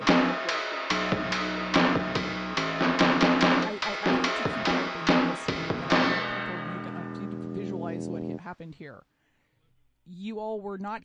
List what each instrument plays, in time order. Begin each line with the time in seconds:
0.07 snare, ride
0.49 ride
0.90 analog synth bass B1, ride
1.12 kick
1.32 ride
1.74 snare, ride
1.95 kick
2.15 kick, ride
2.57 analog synth bass A1, ride
2.80 snare
2.99 analog synth bass G1, snare, ride
3.20 analog synth bass A1, snare, ride
3.40 snare, ride
3.62 ride
3.82 ride
4.06 snare
4.24 ride
4.45 kick
4.65 snare, ride
5.07 snare, ride
5.48 analog synth bass A1, kick, ride
5.70 analog synth bass G1, kick
5.90 analog synth bass E1, snare, crash